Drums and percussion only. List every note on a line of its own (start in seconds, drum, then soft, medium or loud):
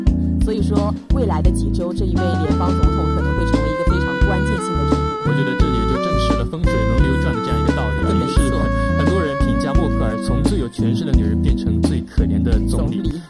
0.07 kick loud
0.07 closed hi-hat medium
0.41 kick medium
0.41 closed hi-hat medium
0.76 snare loud
0.76 closed hi-hat medium
0.76 tambourine loud
0.95 snare soft
1.10 kick medium
1.10 closed hi-hat medium
1.45 kick medium
1.45 closed hi-hat medium
1.80 closed hi-hat medium
2.15 snare medium
2.33 snare medium
2.50 snare medium
2.68 snare medium
2.83 kick loud
2.83 closed hi-hat medium
3.18 closed hi-hat medium
3.52 snare loud
3.52 closed hi-hat medium
3.52 tambourine loud
3.87 kick medium
3.87 closed hi-hat medium
4.21 kick medium
4.21 closed hi-hat medium
4.56 closed hi-hat medium
4.91 snare loud
4.91 closed hi-hat medium
4.91 tambourine loud
5.25 closed hi-hat medium
5.60 kick loud
5.60 closed hi-hat medium
5.94 closed hi-hat medium
6.29 snare loud
6.29 closed hi-hat medium
6.29 tambourine loud
6.64 kick medium
6.64 closed hi-hat medium
6.98 kick medium
6.98 closed hi-hat medium
7.33 closed hi-hat medium
7.67 snare loud
7.67 closed hi-hat medium
7.67 tambourine loud
8.02 closed hi-hat medium
8.37 kick loud
8.37 closed hi-hat medium
8.71 closed hi-hat medium
9.06 snare loud
9.06 closed hi-hat medium
9.06 tambourine loud
9.25 snare soft
9.40 kick medium
9.40 closed hi-hat medium
9.75 kick medium
9.75 closed hi-hat medium
10.10 closed hi-hat medium
10.44 snare loud
10.44 closed hi-hat medium
10.44 tambourine loud
10.79 closed hi-hat medium
11.14 kick loud
11.14 closed hi-hat medium
11.48 kick medium
11.48 closed hi-hat medium
11.83 snare loud
11.83 closed hi-hat medium
11.83 tambourine loud
12.18 kick medium
12.18 closed hi-hat medium
12.52 kick medium
12.52 closed hi-hat medium
12.87 closed hi-hat medium